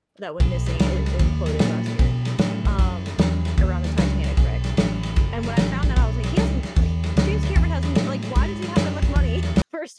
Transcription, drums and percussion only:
0.40 kick, ride
0.66 snare, ride
0.79 snare, ride
1.06 snare, ride
1.19 kick, snare, ride
1.46 snare, ride
1.59 snare, ride
1.86 snare, ride
1.99 kick, snare, ride
2.25 snare, ride
2.39 snare, ride
2.65 kick, snare, ride
2.79 kick, snare, ride
3.06 snare, ride
3.19 snare, ride
3.45 snare, ride
3.58 kick, ride
3.84 snare, ride
3.98 snare, ride
4.24 snare, ride
4.37 kick, snare, ride
4.64 snare, ride
4.77 snare, ride
5.03 snare, ride
5.16 kick, snare, ride
5.43 snare, ride
5.57 snare, ride
5.83 kick, snare, ride
5.96 kick, snare, ride
6.24 snare, ride
6.36 snare, ride
6.63 snare, ride
6.76 kick, ride
7.04 snare, ride
7.17 snare, ride
7.43 snare, ride
7.56 kick, ride
7.83 snare, ride
7.95 snare, ride
8.22 snare, ride
8.35 kick, snare, ride
8.62 snare, ride
8.76 snare, ride
9.02 kick, snare, ride
9.16 kick, ride
9.43 snare, ride
9.56 snare, ride

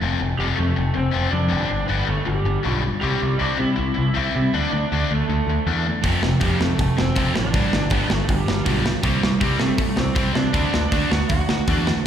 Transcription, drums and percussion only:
6.04 kick, open hi-hat
6.23 snare
6.41 kick, open hi-hat
6.61 snare
6.79 kick, open hi-hat
6.98 snare
7.16 kick, open hi-hat
7.36 snare
7.54 kick, open hi-hat
7.73 snare
7.90 kick, open hi-hat
8.10 snare
8.29 kick, open hi-hat
8.48 snare
8.66 kick, open hi-hat
8.86 snare
9.03 kick, open hi-hat
9.23 snare
9.41 kick, open hi-hat
9.60 snare
9.78 kick, open hi-hat
9.97 snare
10.16 kick, open hi-hat
10.35 snare
10.54 kick, open hi-hat
10.74 snare
10.92 kick, open hi-hat
11.12 snare
11.29 kick, open hi-hat
11.49 snare
11.67 kick, open hi-hat
11.87 snare

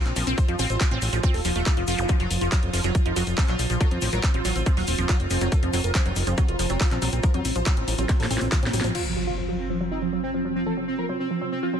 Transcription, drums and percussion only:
0.06 clap, closed hi-hat
0.16 open hi-hat, shaker
0.27 closed hi-hat, shaker
0.38 kick, closed hi-hat, shaker
0.48 closed hi-hat
0.59 open hi-hat, shaker
0.70 closed hi-hat, shaker
0.81 kick, clap, closed hi-hat, shaker
0.91 closed hi-hat
1.02 open hi-hat, shaker
1.13 closed hi-hat, shaker
1.23 kick, closed hi-hat, shaker
1.34 open hi-hat
1.45 open hi-hat, shaker
1.55 closed hi-hat, shaker
1.66 kick, clap, closed hi-hat, shaker
1.77 closed hi-hat
1.87 open hi-hat, shaker
1.98 closed hi-hat, shaker
2.08 kick, closed hi-hat, shaker
2.20 closed hi-hat
2.31 open hi-hat, shaker
2.41 closed hi-hat, shaker
2.52 kick, clap, closed hi-hat, shaker
2.63 closed hi-hat
2.73 open hi-hat, shaker
2.83 closed hi-hat, shaker
2.95 kick, closed hi-hat, shaker
3.06 closed hi-hat
3.16 open hi-hat, shaker
3.27 closed hi-hat, shaker
3.37 kick, clap, open hi-hat, shaker
3.48 clap, closed hi-hat
3.59 open hi-hat, shaker
3.70 closed hi-hat, shaker
3.81 kick, closed hi-hat, shaker
3.91 closed hi-hat
4.01 open hi-hat, shaker
4.12 closed hi-hat, shaker
4.23 kick, clap, closed hi-hat, shaker
4.34 closed hi-hat
4.45 open hi-hat, shaker
4.56 closed hi-hat, shaker
4.66 kick, closed hi-hat, shaker
4.77 open hi-hat
4.87 open hi-hat, shaker
4.98 closed hi-hat, shaker
5.09 kick, clap, closed hi-hat, shaker
5.20 closed hi-hat
5.30 open hi-hat, shaker
5.41 closed hi-hat, shaker
5.52 kick, closed hi-hat, shaker
5.63 closed hi-hat
5.73 open hi-hat, shaker
5.84 closed hi-hat, shaker
5.94 kick, clap, closed hi-hat, shaker
6.06 closed hi-hat
6.16 open hi-hat, shaker
6.27 closed hi-hat, shaker
6.37 kick, closed hi-hat, shaker
6.48 closed hi-hat
6.59 open hi-hat, shaker
6.69 closed hi-hat, shaker
6.81 kick, clap, open hi-hat, shaker
6.91 clap, closed hi-hat
7.02 open hi-hat, shaker
7.12 closed hi-hat, shaker
7.23 kick, closed hi-hat, shaker
7.34 closed hi-hat
7.45 open hi-hat, shaker
7.55 closed hi-hat, shaker
7.65 kick, clap, closed hi-hat, shaker
7.77 closed hi-hat
7.88 open hi-hat, shaker
7.98 closed hi-hat, shaker
8.09 kick, snare, closed hi-hat, shaker
8.20 snare, open hi-hat
8.31 open hi-hat, shaker
8.38 snare, closed hi-hat, shaker
8.52 kick, snare, clap, closed hi-hat, shaker
8.63 snare, closed hi-hat
8.73 open hi-hat, shaker
8.81 snare, closed hi-hat, shaker
8.95 crash

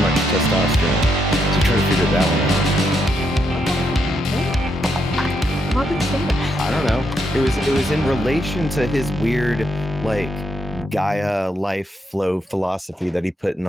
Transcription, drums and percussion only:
0.16 snare, crash
0.45 crash
0.74 kick, crash
1.02 kick, crash
1.33 snare, crash
1.61 kick, crash
1.77 snare
1.91 snare
2.20 snare
2.49 snare
2.64 snare
2.78 snare
2.92 snare
3.07 kick, open hi-hat
3.37 kick
3.66 snare, open hi-hat
3.96 kick
4.25 open hi-hat
4.54 kick
4.84 snare, open hi-hat
5.42 kick, open hi-hat
5.71 kick
6.00 snare, open hi-hat
6.30 kick
6.59 open hi-hat
6.89 kick
7.17 snare, open hi-hat
7.47 kick
7.62 snare
7.76 snare, floor tom

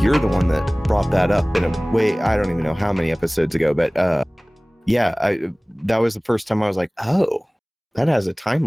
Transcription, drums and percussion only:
0.06 cross-stick
0.14 clap
0.32 closed hi-hat
0.41 kick, cross-stick
0.68 kick, cross-stick, closed hi-hat
0.85 kick
1.03 closed hi-hat
1.12 cross-stick
1.38 kick, cross-stick, closed hi-hat
1.56 clap
1.74 cross-stick, closed hi-hat
2.00 cross-stick
2.09 closed hi-hat
2.26 kick
2.35 cross-stick
2.44 closed hi-hat
2.62 cross-stick
2.79 closed hi-hat
2.97 cross-stick, clap
3.15 closed hi-hat
3.24 kick, cross-stick
3.50 kick, closed hi-hat
3.59 cross-stick
3.68 kick
3.85 cross-stick, clap, closed hi-hat
4.21 kick, cross-stick, closed hi-hat
4.39 clap
4.47 cross-stick
4.56 closed hi-hat
4.83 cross-stick
4.91 closed hi-hat
5.09 kick, cross-stick
5.27 clap, closed hi-hat
5.44 cross-stick
5.62 kick, closed hi-hat
5.71 cross-stick
5.79 clap
5.97 closed hi-hat
6.06 kick, cross-stick
6.32 kick, cross-stick, closed hi-hat

